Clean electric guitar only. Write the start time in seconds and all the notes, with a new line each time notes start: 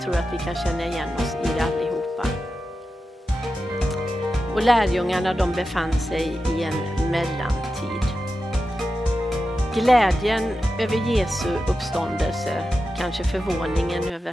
0.01 G4
0.13 A#4
0.27 G4
0.39 G#4
0.66 A#4
0.80 G#4
0.92 G#4
1.06 A#4
1.18 G4 A#4 D#5
1.44 G4 A#4 D#5
1.59 G4 A#4 D#5
2.23 G4 B4 D5
3.29 G4
3.56 A#4
3.70 C5
3.82 A#4
3.97 C5
4.22 G4
4.35 A#4
4.49 G4
4.60 G#4
4.87 A#4
5.01 G#4
5.14 G#4
5.27 A#4
5.39 G4
5.66 D#5
5.80 G4
5.92 A#4
6.07 G4
6.33 A#4
6.45 B4
6.59 D5
6.72 B4
6.98 G4
7.12 B4
7.24 G4
7.38 B4
7.50 G4
7.76 A#4
7.90 C5
8.02 A#4
8.16 C5
8.41 G4
8.54 A#4
8.69 G4
8.80 G#4
9.06 A#4
9.20 G#4
9.33 G#4
9.46 A#4
9.59 G4
9.84 A#4
9.98 G4
10.10 A#4
10.25 G4
10.51 A#4
10.63 B4
10.78 D5
10.90 B4
11.16 G4
11.31 B4
11.42 G4
11.56 B4
11.68 G4
11.94 A#4
12.08 C5
12.20 A#4
12.34 C5
12.60 G4
12.72 A#4
12.86 G4
12.98 G#4
13.24 A#4
13.39 G#4
13.50 G#4
13.64 A#4
13.77 G4
14.03 A#4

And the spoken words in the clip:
tror att vi kan känna igen oss i det allihopa. Och lärjungarna de befann sig i en mellantid. Glädjen över Jesu uppståndelse och kanske förvåningen över